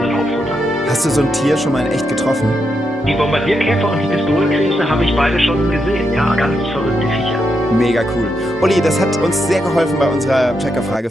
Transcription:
Already playing: G1 G2 G3 A#3 D4 G4 A#4
0.00 D4
0.09 G3 A#4 D5
0.20 A#3
0.41 G1 D3 G3 F4 A4 A#4 D5
0.63 A#3
0.75 G3 A#4 D5
0.86 G4
0.92 D#4 G4
1.07 A1 A2 F#3 C4 D4 F#4 A4 C5 D5
1.31 C4
1.41 F#3 C5 D5
1.52 D4
1.59 A#3 D4
1.73 A1 F#3 A3 D4 F#4 C5 D5
1.96 D4
2.06 F#3 C5 D5
2.18 C4
2.38 A1 F#3 A3 A4 C5 D5
2.61 C4
2.72 F#3 C5 D5
2.82 F#4
3.03 G1 G2 G3 A#3 D4 G4 A#4 D5
3.25 A#3
3.35 G3 A#4 D5
3.46 D4
3.66 G1 G3 G4 A#4 D5
3.88 D4
3.98 G3 A#4 D5
4.09 A#3
4.28 G1 D3 G3 D4 F4 A#4 C5 D5
4.49 A#3
4.59 G3 A#4 D5
4.70 G4
4.75 C4 D#4
4.90 A#1 A#2 G3 A#3 D4 G4 A#4 D5
5.12 A#3
5.22 G3 G4 D5
5.33 D4
5.38 G3 A#3
5.54 A#1 G3 A#3 G4 D5
5.76 D4
5.86 G3 G4 D5
5.97 A#3
6.16 A#1 G3 G4 D5
6.33 A3 C4
6.37 A#3
6.47 G3 A#3 D4 G4 D5
6.58 G4
6.63 C4 D#4
6.76 A1 A2 F#3 C4 F#4 A4 C5
6.97 C4
7.07 F#3 A3 A4 C5 E5
7.18 F#4
7.37 A1 F#3 F#4 A4 C5 D5
7.59 F#4
7.68 F#3 A3 A4 C5
7.80 C4
7.98 A1 F#3 A3 F#4 A4 B4 C5
8.22 C4
8.30 F#3 A3 A4 C5
8.42 A4
8.61 G1 G2 G3 D4 G4 A4 A#4 C5 D5
8.83 D4
8.92 G3 A#3 A#4 D5 D#5
9.01 G4
9.22 G1 G3 G4 A#4 D5
9.43 G4
9.53 G3 A#3 A#4 D5
9.64 D4
9.84 G1 D3 G3 G4 A#4 D5
10.05 D4
10.16 G3 A#3 A#4 D5
10.26 A#4
10.32 D4 F4
10.47 G1 G2 F3 B3 D4 F4 G4 B4 G5
10.67 D4
10.81 B3 F4 F5
10.88 F4 B4

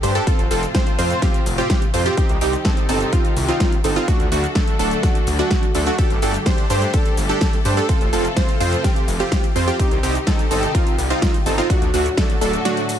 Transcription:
Already playing: A2 D3 G3 D4 G4, sub drop
0.03 G2 D4 G4 C5, open hi-hat, shaker
0.15 D4 G4 A4, closed hi-hat, shaker
0.27 A2 C3 F3 C4 F4 A4, kick, closed hi-hat, shaker
0.39 F1, closed hi-hat, shaker
0.51 F1 C4 F4 A4, open hi-hat, shaker
0.63 closed hi-hat, shaker
0.75 C4 F4 C5, kick, snare, closed hi-hat, shaker
0.87 closed hi-hat, shaker
0.98 F2 C4 F4 C5, open hi-hat, shaker
1.10 closed hi-hat, shaker
1.22 C4 F4 G4, kick, snare, closed hi-hat, shaker
1.34 closed hi-hat, shaker
1.46 F1, open hi-hat, shaker
1.58 C4 F4 G4, closed hi-hat, shaker
1.70 C4 F4 G4, kick, snare, closed hi-hat, shaker
1.82 closed hi-hat, shaker
1.94 F2 C4 F4 C5, open hi-hat, shaker
2.06 C4 F4 G4, closed hi-hat, shaker
2.17 D#3 G3 C4 D#4 G4, kick, closed hi-hat, shaker
2.29 C2, closed hi-hat, shaker
2.41 C2 C4 D#4 G4, open hi-hat, shaker
2.53 closed hi-hat, shaker
2.65 C4 D#4 A4, kick, snare, closed hi-hat, shaker
2.77 closed hi-hat, shaker
2.89 G1 C4 D#4 A4, open hi-hat, shaker
3.01 closed hi-hat, shaker
3.13 C4 D#4 F4, kick, closed hi-hat, shaker
3.25 closed hi-hat, shaker
3.37 C2, open hi-hat, shaker
3.48 C4 D#4 F4, closed hi-hat, shaker
3.60 C4 D#4 F4, kick, snare, closed hi-hat, shaker
3.72 closed hi-hat, shaker
3.84 G1 C4 D#4 A4, open hi-hat, shaker
3.96 C4 D#4 F4, closed hi-hat, shaker
4.08 D3 F#3 A3 D4 F#4 A4, kick, closed hi-hat, shaker
4.20 D2, closed hi-hat, shaker
4.32 D2 A3 D4 F#4, open hi-hat, shaker
4.44 closed hi-hat, shaker
4.55 A3 D4 A4, kick, snare, closed hi-hat, shaker
4.67 closed hi-hat, shaker
4.79 D1 A3 D4 A4, open hi-hat, shaker
4.91 closed hi-hat, shaker
5.03 A3 D4 F#4, kick, snare, closed hi-hat, shaker
5.15 closed hi-hat, shaker
5.27 D2, open hi-hat, shaker
5.39 A3 D4 F#4, closed hi-hat, shaker
5.51 A3 F#4, kick, snare, closed hi-hat, shaker
5.63 closed hi-hat, shaker
5.75 D2 A3 D4 A4, open hi-hat, shaker
5.86 A3 D4 F#4, closed hi-hat, shaker
5.98 D3 G3 D4 G4 A4, kick, closed hi-hat, ride, shaker
6.10 G1, closed hi-hat, shaker
6.22 G1 D4 G4 A4, open hi-hat, shaker
6.34 closed hi-hat, shaker
6.46 D4 G4 C5, kick, snare, closed hi-hat, ride, shaker
6.58 closed hi-hat, shaker
6.70 G2 D4 G4 C5, open hi-hat, shaker
6.82 closed hi-hat, shaker
6.94 G4 A4, kick, closed hi-hat, ride, shaker
7.05 closed hi-hat, shaker
7.17 G1, open hi-hat, shaker
7.29 D4 G4 A4, closed hi-hat, shaker
7.41 D4 G4 A4, kick, snare, closed hi-hat, ride, shaker
7.53 closed hi-hat, shaker
7.65 G2 D4 G4 C5, open hi-hat, shaker
7.77 D4 G4 A4, closed hi-hat, shaker
7.89 C3 F3 C4 F4 A4, kick, closed hi-hat, ride, shaker
8.01 F1, closed hi-hat, shaker
8.13 F1 C4 F4 A4, open hi-hat, shaker
8.25 closed hi-hat, shaker
8.36 C4 F4 C5, kick, snare, closed hi-hat, ride, shaker
8.49 closed hi-hat, shaker
8.60 F2 C4 F4 C5, open hi-hat, shaker
8.72 closed hi-hat, shaker
8.84 C4 F4 G4, kick, snare, closed hi-hat, ride, shaker
8.96 closed hi-hat, shaker
9.08 F1, open hi-hat, shaker
9.20 C4 F4 G4, closed hi-hat, shaker
9.32 C4 F4 G4, kick, snare, closed hi-hat, ride, shaker
9.44 closed hi-hat, shaker
9.56 F2 C4 F4 C5, open hi-hat, shaker
9.68 C4 F4 G4, closed hi-hat, shaker
9.79 C3 D#3 G3 C4 D#4 G4, kick, closed hi-hat, ride, shaker
9.91 C2, closed hi-hat, shaker
10.03 C2 C4 D#4 G4, open hi-hat, shaker
10.15 closed hi-hat, shaker
10.27 C4 D#4 A4, kick, snare, closed hi-hat, ride, shaker
10.39 closed hi-hat, shaker
10.51 G1 C4 D#4 A4, open hi-hat, shaker
10.63 closed hi-hat, shaker
10.75 C4 D#4 F4, kick, closed hi-hat, ride, shaker
10.87 closed hi-hat, shaker
10.98 C2, open hi-hat, shaker
11.10 C4 D#4 F4, closed hi-hat, shaker
11.22 C4 F4, kick, snare, closed hi-hat, ride, shaker
11.34 closed hi-hat, shaker
11.46 G1 C4 D#4 A4, open hi-hat, shaker
11.58 C4 D#4 F4, closed hi-hat, shaker
11.70 A2 D3 F#3 A3 D4 F#4, kick, closed hi-hat, ride, shaker
11.82 D2, closed hi-hat, shaker
11.94 D2 A3 D4 F#4, open hi-hat, shaker
12.06 closed hi-hat, shaker
12.17 A3 D4 A4, kick, snare, closed hi-hat, ride, shaker
12.30 closed hi-hat, shaker
12.41 D1 A3 D4 A4, open hi-hat, shaker
12.53 closed hi-hat, shaker
12.65 A3 D4 F#4, snare, closed hi-hat, ride, shaker
12.77 closed hi-hat, shaker
12.89 open hi-hat, shaker

